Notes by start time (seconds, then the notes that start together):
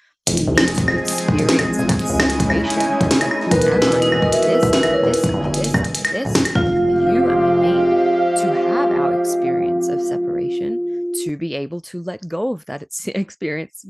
0.27 F1 F3 G#3 C4 G#4 G#5, closed hi-hat
0.37 closed hi-hat
0.47 C2
0.57 F1, snare, claves
0.68 closed hi-hat
0.78 kick, closed hi-hat
0.88 F1, claves
1.08 closed hi-hat
1.18 closed hi-hat
1.28 kick
1.39 D#1, closed hi-hat
1.49 snare, closed hi-hat
1.59 A#1, closed hi-hat, claves
1.79 F1
1.89 C#4 D#4 E4, kick, closed hi-hat
1.99 closed hi-hat
2.10 C#2
2.20 C#2, snare, claves
2.30 closed hi-hat
2.40 kick, closed hi-hat
2.50 C#2, claves
2.70 closed hi-hat
2.80 closed hi-hat
3.01 G#1, kick, closed hi-hat
3.11 snare, closed hi-hat
3.21 closed hi-hat, claves
3.31 claves
3.51 E1 E3 B3 F#4 A#4 B4, kick, closed hi-hat
3.62 closed hi-hat
3.72 B1 B4
3.82 E1 E4, snare
3.92 D#5, closed hi-hat
4.02 D#4, closed hi-hat
4.12 E1, claves
4.22 A#4, kick
4.32 E5, closed hi-hat
4.43 B4, closed hi-hat
4.53 E4
4.63 B1, kick, closed hi-hat
4.73 D#4, snare, closed hi-hat
4.83 G#1, closed hi-hat, claves
4.93 A#4 C#5
5.03 E1
5.14 closed hi-hat
5.24 kick, closed hi-hat
5.34 G1
5.44 G1
5.54 closed hi-hat
5.64 closed hi-hat
5.74 G1, kick, claves
5.84 closed hi-hat
5.95 closed hi-hat
6.05 closed hi-hat, claves
6.25 D1
6.35 kick, snare, closed hi-hat
6.45 closed hi-hat, claves
6.55 F1 F3 G#3 C4 F4 G4 F5, kick